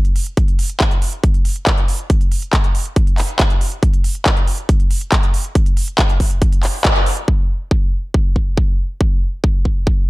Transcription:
0.05 closed hi-hat soft
0.16 open hi-hat loud
0.27 closed hi-hat soft
0.37 kick loud
0.37 closed hi-hat medium
0.48 closed hi-hat soft
0.59 open hi-hat loud
0.70 closed hi-hat soft
0.80 kick loud
0.80 clap loud
0.80 closed hi-hat medium
0.91 closed hi-hat soft
1.02 open hi-hat loud
1.13 closed hi-hat soft
1.24 kick loud
1.24 closed hi-hat medium
1.34 closed hi-hat soft
1.45 open hi-hat loud
1.56 closed hi-hat soft
1.67 kick loud
1.67 clap loud
1.67 closed hi-hat medium
1.78 closed hi-hat soft
1.88 open hi-hat loud
1.99 closed hi-hat soft
2.10 kick loud
2.10 closed hi-hat medium
2.21 closed hi-hat soft
2.32 open hi-hat medium
2.42 closed hi-hat soft
2.53 kick loud
2.53 clap loud
2.53 closed hi-hat medium
2.64 closed hi-hat soft
2.75 open hi-hat medium
2.85 closed hi-hat soft
2.96 kick loud
2.96 closed hi-hat medium
3.07 closed hi-hat soft
3.18 clap medium
3.18 open hi-hat loud
3.29 closed hi-hat soft
3.39 kick loud
3.39 clap loud
3.39 closed hi-hat medium
3.50 closed hi-hat soft
3.61 open hi-hat loud
3.72 closed hi-hat soft
3.83 kick loud
3.83 closed hi-hat medium
3.93 closed hi-hat soft
4.04 open hi-hat medium
4.15 closed hi-hat soft
4.26 kick loud
4.26 clap loud
4.26 closed hi-hat medium
4.37 closed hi-hat soft
4.47 open hi-hat medium
4.58 closed hi-hat soft
4.69 kick loud
4.69 closed hi-hat medium
4.80 closed hi-hat soft
4.91 open hi-hat medium
5.01 closed hi-hat soft
5.12 kick loud
5.12 clap loud
5.12 closed hi-hat medium
5.23 closed hi-hat soft
5.34 open hi-hat loud
5.45 closed hi-hat soft
5.55 kick loud
5.55 closed hi-hat medium
5.66 closed hi-hat soft
5.77 open hi-hat medium
5.88 closed hi-hat soft
5.99 kick loud
5.99 clap loud
5.99 closed hi-hat medium
6.09 closed hi-hat soft
6.20 kick medium
6.20 open hi-hat loud
6.31 closed hi-hat soft
6.42 kick loud
6.42 closed hi-hat medium
6.52 closed hi-hat soft
6.63 clap medium
6.63 open hi-hat medium
6.74 open hi-hat medium
6.85 kick loud
6.85 clap loud
6.85 closed hi-hat medium
6.96 closed hi-hat soft
7.06 open hi-hat loud
7.17 closed hi-hat soft
7.28 kick loud
7.71 kick loud
8.14 kick loud
8.36 kick medium
8.57 kick loud
9.01 kick loud
9.44 kick loud
9.65 kick medium
9.87 kick loud

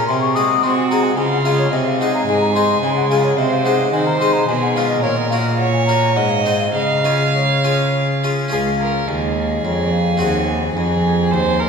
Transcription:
0.00 0.12 A#4 medium
0.07 0.59 C3 soft
0.07 0.63 C3 medium
0.07 0.64 G#4 medium
0.07 0.21 C6 medium
0.21 0.37 C#6 medium
0.35 0.75 G#3 soft
0.35 0.75 F#4 soft
0.35 0.76 G#4 soft
0.35 0.65 D#6 medium
0.63 1.14 C4 soft
0.63 1.17 C4 medium
0.63 1.17 F#4 medium
0.63 0.76 C6 medium
0.77 0.89 G#5 medium
0.90 1.10 G#3 soft
0.90 1.11 F#4 soft
0.90 1.11 G#4 soft
0.90 1.05 A#5 medium
1.04 1.16 F#5 medium
1.16 1.71 C#3 medium
1.16 1.68 C#3 soft
1.16 1.73 F4 medium
1.16 1.22 G#5 medium
1.32 1.38 F#5 medium
1.45 1.65 G#3 soft
1.45 1.65 F4 soft
1.45 1.65 G#4 soft
1.45 1.51 F5 medium
1.59 1.71 C#5 medium
1.71 2.27 C3 medium
1.71 2.24 C3 soft
1.71 3.38 G#4 medium
1.71 1.77 D#5 medium
1.86 2.01 F5 medium
2.00 2.40 G#3 soft
2.00 2.41 D#4 soft
2.00 2.41 G#4 soft
2.00 2.13 F#5 medium
2.14 2.27 A#5 medium
2.27 2.81 G#2 medium
2.27 2.79 G#2 soft
2.27 2.40 G#5 medium
2.41 2.54 A#5 medium
2.55 2.75 G#3 soft
2.55 2.76 D#4 soft
2.55 2.76 G#4 soft
2.55 2.81 C6 medium
2.81 3.36 C#3 medium
2.81 3.34 C#3 soft
2.81 2.95 G#5 medium
2.96 3.09 F#5 medium
3.09 3.30 G#3 soft
3.09 3.31 F4 soft
3.09 3.31 G#4 soft
3.09 3.26 F5 medium
3.24 3.39 C#5 medium
3.37 3.92 C3 medium
3.37 3.89 C3 soft
3.37 3.92 C5 medium
3.37 3.51 D#5 medium
3.51 3.66 F5 medium
3.64 4.05 G#3 soft
3.64 4.06 D#4 soft
3.64 4.06 G#4 soft
3.64 3.91 F#5 medium
3.92 4.47 D#3 medium
3.92 4.45 D#3 soft
3.92 4.47 C5 medium
3.92 4.08 G#5 medium
4.07 4.19 A#5 medium
4.20 4.41 G#3 soft
4.20 4.41 D#4 soft
4.20 4.42 G#4 soft
4.20 4.34 C6 medium
4.33 4.47 A#5 medium
4.47 5.03 B2 medium
4.47 5.00 B2 medium
4.47 5.03 G#4 medium
4.47 4.53 G#5 medium
4.62 4.77 F#5 medium
4.75 4.96 G#3 soft
4.75 4.97 C#4 soft
4.75 4.97 F4 soft
4.75 4.88 F5 medium
4.89 5.04 D#5 medium
5.03 6.18 A#2 medium
5.03 6.13 A#2 soft
5.03 5.58 A#4 medium
5.03 5.18 C#5 medium
5.17 5.29 D#5 medium
5.30 5.73 A#3 soft
5.30 5.73 C#4 soft
5.30 5.73 F#4 soft
5.30 5.36 F5 medium
5.58 6.18 C#5 medium
5.58 5.72 F#5 medium
5.73 5.86 G#5 medium
5.86 6.09 A#3 soft
5.86 6.09 C#4 soft
5.86 6.09 F#4 soft
5.86 6.15 A#5 medium
6.15 6.71 G#2 medium
6.15 6.75 G#2 medium
6.15 6.75 D#5 medium
6.15 6.32 F#5 medium
6.30 6.45 F5 medium
6.45 6.67 C4 soft
6.45 6.67 D#4 soft
6.45 6.67 G#4 soft
6.45 6.60 D#5 medium
6.60 6.66 F5 medium
6.74 8.27 C#3 soft
6.74 8.29 C#3 medium
6.74 7.12 D#5 medium
6.74 8.21 F5 medium
7.04 7.47 C#4 soft
7.04 7.47 F4 soft
7.04 7.47 G#4 soft
7.34 8.19 C#5 medium
7.64 8.07 C#4 soft
7.64 8.07 F4 soft
7.64 8.07 G#4 soft
8.24 8.44 C#4 soft
8.24 8.45 F4 soft
8.24 8.45 G#4 soft
8.48 9.05 C#2 medium
8.48 10.15 C#4 soft
8.48 10.16 F4 soft
8.48 10.16 G#4 soft
8.48 9.09 F5 medium
8.53 9.05 C#2 soft
8.53 8.61 G#4 medium
8.81 9.09 A#4 medium
9.07 9.61 D#2 medium
9.07 9.64 D#2 medium
9.07 10.75 G#4 medium
9.07 9.65 D#5 medium
9.64 10.17 F2 medium
9.64 10.20 F2 medium
9.64 9.93 C#5 medium
9.92 10.21 F5 medium
10.17 11.68 C4 soft
10.17 11.68 F#4 soft
10.17 11.68 G#4 soft
10.17 10.50 F#5 medium
10.21 10.76 D#2 medium
10.21 10.73 D#2 medium
10.49 10.74 G#5 medium
10.75 11.34 F2 medium
10.75 11.29 F2 medium
10.75 11.33 G#4 medium
10.75 11.68 G#5 medium
11.31 11.68 D#2 medium
11.31 11.61 C5 medium
11.59 11.68 A#4 medium

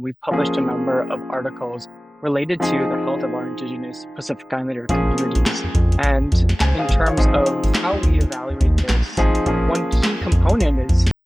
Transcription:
0.31 2.56 F3 medium
0.31 2.56 A#3 medium
0.31 2.57 C#4 medium
0.31 2.57 G#4 medium
2.60 4.85 F3 medium
2.60 4.85 C4 medium
2.60 4.86 D#4 medium
2.60 4.86 G#4 medium
4.89 5.11 A#1 loud
4.89 5.95 F3 medium
4.89 5.96 A#3 medium
4.89 5.96 C#4 medium
4.89 5.96 G#4 medium
4.89 kick loud
4.89 closed hi-hat medium
5.18 closed hi-hat medium
5.35 5.44 A#1 medium
5.35 closed hi-hat medium
5.46 snare loud
5.46 clap loud
5.46 closed hi-hat medium
5.64 5.68 F2 soft
5.75 5.96 F2 medium
5.75 kick medium
5.75 closed hi-hat medium
5.92 closed hi-hat medium
6.03 kick medium
6.03 closed hi-hat medium
6.21 6.25 F2 soft
6.32 6.54 F2 medium
6.32 kick medium
6.32 closed hi-hat medium
6.49 snare medium
6.49 closed hi-hat medium
6.60 6.74 C#2 medium
6.60 6.78 C5 medium
6.60 6.77 G#5 medium
6.60 snare loud
6.60 clap medium
6.60 closed hi-hat medium
6.79 7.06 G#4 medium
6.79 7.05 F5 medium
6.89 7.02 G1 loud
6.89 kick medium
6.89 closed hi-hat medium
7.06 7.34 F4 medium
7.06 7.34 C#5 medium
7.06 closed hi-hat medium
7.17 7.39 G#1 loud
7.17 8.24 F3 medium
7.17 8.24 C4 medium
7.17 8.24 D#4 medium
7.17 8.24 G#4 medium
7.17 kick loud
7.17 closed hi-hat medium
7.46 closed hi-hat medium
7.64 7.72 G#1 loud
7.64 closed hi-hat medium
7.75 snare loud
7.75 clap loud
7.75 closed hi-hat medium
7.92 7.97 D#2 medium
8.03 8.25 D#2 medium
8.03 kick medium
8.03 closed hi-hat medium
8.21 closed hi-hat medium
8.32 closed hi-hat medium
8.50 8.54 D#2 soft
8.61 8.82 D#2 medium
8.61 kick medium
8.61 closed hi-hat medium
8.78 snare medium
8.78 closed hi-hat medium
8.89 9.02 A#1 medium
8.89 snare loud
8.89 clap medium
8.89 closed hi-hat medium
9.17 9.31 G#1 medium
9.17 9.44 F3 medium
9.17 9.44 C4 medium
9.17 9.45 D#4 medium
9.17 9.45 G#4 loud
9.17 kick medium
9.17 closed hi-hat medium
9.35 closed hi-hat medium
9.46 9.68 A#1 loud
9.46 10.52 F3 medium
9.46 10.53 A#3 medium
9.46 10.53 C#4 medium
9.46 10.53 G#4 medium
9.46 kick loud
9.46 closed hi-hat medium
9.75 closed hi-hat medium
9.92 10.01 A#1 medium
9.92 closed hi-hat medium
10.03 snare loud
10.03 clap loud
10.03 closed hi-hat medium
10.21 10.25 F2 soft
10.32 10.54 F2 medium
10.32 kick medium
10.32 closed hi-hat medium
10.49 closed hi-hat medium
10.60 kick medium
10.60 closed hi-hat medium
10.78 10.83 F2 medium
10.89 11.11 F2 medium
10.89 kick medium
10.89 closed hi-hat medium
11.07 snare medium
11.07 closed hi-hat medium

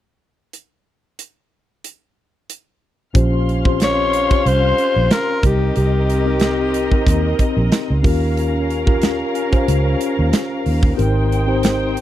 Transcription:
0.53 closed hi-hat soft
1.19 closed hi-hat medium
1.84 closed hi-hat medium
2.50 closed hi-hat medium
3.14 4.26 A#1 medium
3.14 3.49 C#4 medium
3.14 5.41 C#4 medium
3.14 3.49 F4 medium
3.14 3.50 G4 medium
3.14 3.50 C5 medium
3.14 5.41 F5 medium
3.14 5.40 C6 medium
3.14 kick loud
3.14 closed hi-hat medium
3.49 closed hi-hat soft
3.65 3.71 C4 medium
3.65 4.10 F4 medium
3.65 4.11 G4 medium
3.65 4.11 C5 medium
3.65 kick medium
3.71 4.13 C#4 medium
3.80 4.50 C#5 loud
3.80 snare medium
3.80 closed hi-hat medium
4.13 closed hi-hat medium
4.29 5.21 C#4 medium
4.29 5.22 F4 medium
4.29 5.22 G4 medium
4.29 5.22 C5 medium
4.29 kick medium
4.29 closed hi-hat soft
4.46 4.71 C2 medium
4.46 5.14 C5 loud
4.46 closed hi-hat medium
4.78 closed hi-hat medium
4.96 5.08 A#1 medium
5.11 5.44 A#4 medium
5.11 snare loud
5.11 closed hi-hat medium
5.43 5.69 C2 medium
5.43 6.08 C4 medium
5.43 8.00 C4 medium
5.43 6.08 D#4 medium
5.43 6.09 G4 medium
5.43 5.75 G4 medium
5.43 8.01 A#4 medium
5.43 6.09 A#4 medium
5.43 8.00 D#5 medium
5.43 kick medium
5.43 closed hi-hat medium
5.76 6.88 C2 loud
5.76 7.68 G4 medium
5.76 closed hi-hat medium
6.10 closed hi-hat soft
6.25 6.71 C4 medium
6.25 6.71 D#4 medium
6.25 6.72 G4 medium
6.25 6.72 A#4 medium
6.40 snare medium
6.40 closed hi-hat medium
6.74 closed hi-hat medium
6.92 7.83 C4 medium
6.92 7.84 D#4 medium
6.92 7.84 G4 medium
6.92 7.84 A#4 medium
6.92 kick medium
7.07 7.33 D#2 medium
7.07 kick medium
7.07 closed hi-hat medium
7.39 kick medium
7.39 closed hi-hat medium
7.57 7.69 A#1 medium
7.72 snare loud
7.72 closed hi-hat medium
7.90 8.02 C#2 medium
8.03 9.22 D#2 medium
8.03 8.69 C#4 medium
8.03 10.94 C#4 medium
8.03 8.69 F4 medium
8.03 8.69 G4 medium
8.03 10.94 A#4 medium
8.03 8.70 A#4 medium
8.03 10.94 F5 medium
8.03 kick medium
8.03 open hi-hat medium
8.37 closed hi-hat medium
8.70 closed hi-hat soft
8.86 9.32 C#4 medium
8.86 9.32 F4 medium
8.86 9.32 G4 medium
8.86 9.32 A#4 medium
8.86 kick medium
9.02 snare medium
9.02 closed hi-hat medium
9.35 closed hi-hat medium
9.51 10.44 C#4 medium
9.51 10.44 F4 medium
9.51 10.44 G4 medium
9.51 10.44 C5 medium
9.51 kick medium
9.51 closed hi-hat soft
9.68 9.94 C#2 medium
9.68 closed hi-hat medium
10.01 closed hi-hat medium
10.19 10.30 D#2 medium
10.33 snare medium
10.33 closed hi-hat medium
10.66 10.92 D#2 medium
10.66 open hi-hat medium
10.83 kick medium
10.96 12.02 G#1 medium
10.96 11.32 C4 medium
10.96 11.32 D#4 medium
10.96 12.02 D#4 medium
10.96 11.33 G4 medium
10.96 11.33 A#4 medium
10.96 12.02 C5 medium
10.96 12.02 G5 medium
10.96 closed hi-hat medium
11.32 closed hi-hat soft
11.47 11.93 C4 medium
11.47 11.93 D#4 medium
11.47 11.93 G4 medium
11.47 11.94 C5 medium
11.63 snare medium
11.63 closed hi-hat medium
11.97 closed hi-hat medium

